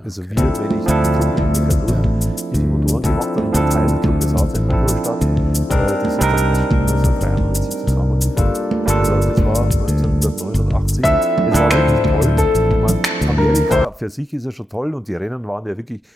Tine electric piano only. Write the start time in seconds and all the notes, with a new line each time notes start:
0.37 F3 C4 D4 E4 A4
0.86 F3 C4 D4 E4
0.91 A4
3.03 F3 C4 D4 E4 A4
3.52 F3 C4 D4 E4
3.57 A4
4.68 F3 C4 D4 E4
4.73 A4
5.70 G3 C4 D4 D#4 A#4
6.19 G3 C4 D4 D#4
6.23 A#4
8.36 G3 A#3 D4 F4 A4
8.86 G3 A#3 D4 F4
8.90 A4
11.03 F3 C4 D4 E4 A4
11.52 F3 C4 D4 E4
11.57 A4
13.69 F3 C4 D4 E4 A4